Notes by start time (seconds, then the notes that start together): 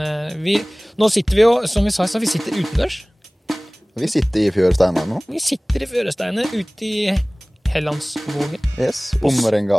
0.05 closed hi-hat
0.30 closed hi-hat
0.54 snare, closed hi-hat
0.79 closed hi-hat
1.03 closed hi-hat
1.28 kick, closed hi-hat
1.52 closed hi-hat
1.77 kick, closed hi-hat
2.03 snare
2.27 snare
2.39 snare
2.52 snare
2.64 snare
2.75 kick, closed hi-hat
3.00 closed hi-hat
3.24 closed hi-hat
3.49 snare, closed hi-hat
3.73 closed hi-hat
3.98 closed hi-hat
4.22 kick, closed hi-hat
4.47 closed hi-hat
4.71 kick, closed hi-hat
4.96 snare, closed hi-hat
5.21 closed hi-hat
5.45 closed hi-hat
5.70 kick, closed hi-hat
5.95 closed hi-hat
6.19 closed hi-hat
6.43 snare, closed hi-hat
6.68 closed hi-hat
6.92 closed hi-hat
7.16 kick, closed hi-hat
7.41 closed hi-hat
7.65 kick, closed hi-hat
7.91 snare
8.16 snare
8.28 snare
8.40 snare
8.64 kick, crash
8.89 closed hi-hat
9.13 kick, closed hi-hat
9.37 closed hi-hat